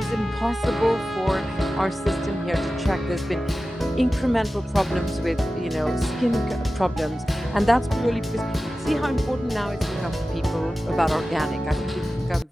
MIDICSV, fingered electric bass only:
0, 0, Header, 1, 2, 480
1, 0, Start_track
1, 0, Key_signature, 4, "minor"
1, 0, Tempo, 632111
1, 252, Time_signature, 4, 2, 24, 8
1, 9433, End_track
2, 0, Start_track
2, 0, Title_t, "Fingered electric bass"
2, 0, Program_c, 0, 33
2, 10, Note_on_c, 0, 35, 77
2, 234, Note_off_c, 0, 35, 0
2, 488, Note_on_c, 0, 37, 99
2, 653, Note_off_c, 0, 37, 0
2, 966, Note_on_c, 0, 37, 95
2, 1132, Note_off_c, 0, 37, 0
2, 1208, Note_on_c, 0, 37, 95
2, 1373, Note_off_c, 0, 37, 0
2, 1567, Note_on_c, 0, 37, 92
2, 1733, Note_off_c, 0, 37, 0
2, 1929, Note_on_c, 0, 37, 86
2, 2094, Note_off_c, 0, 37, 0
2, 2167, Note_on_c, 0, 37, 103
2, 2740, Note_off_c, 0, 37, 0
2, 2887, Note_on_c, 0, 40, 92
2, 3339, Note_off_c, 0, 40, 0
2, 3366, Note_on_c, 0, 37, 82
2, 3592, Note_off_c, 0, 37, 0
2, 3610, Note_on_c, 0, 39, 81
2, 3834, Note_off_c, 0, 39, 0
2, 3848, Note_on_c, 0, 33, 70
2, 4073, Note_off_c, 0, 33, 0
2, 4089, Note_on_c, 0, 35, 88
2, 4661, Note_off_c, 0, 35, 0
2, 4812, Note_on_c, 0, 37, 74
2, 5262, Note_off_c, 0, 37, 0
2, 5289, Note_on_c, 0, 35, 97
2, 5514, Note_off_c, 0, 35, 0
2, 5528, Note_on_c, 0, 37, 85
2, 5753, Note_off_c, 0, 37, 0
2, 5769, Note_on_c, 0, 32, 82
2, 5994, Note_off_c, 0, 32, 0
2, 6011, Note_on_c, 0, 33, 110
2, 6582, Note_off_c, 0, 33, 0
2, 6728, Note_on_c, 0, 37, 77
2, 7179, Note_off_c, 0, 37, 0
2, 7208, Note_on_c, 0, 33, 88
2, 7433, Note_off_c, 0, 33, 0
2, 7450, Note_on_c, 0, 35, 78
2, 7674, Note_off_c, 0, 35, 0
2, 7687, Note_on_c, 0, 32, 86
2, 7912, Note_off_c, 0, 32, 0
2, 7930, Note_on_c, 0, 33, 89
2, 8500, Note_off_c, 0, 33, 0
2, 8648, Note_on_c, 0, 37, 73
2, 9099, Note_off_c, 0, 37, 0
2, 9129, Note_on_c, 0, 33, 90
2, 9353, Note_off_c, 0, 33, 0
2, 9371, Note_on_c, 0, 35, 75
2, 9433, Note_off_c, 0, 35, 0
2, 9433, End_track
0, 0, End_of_file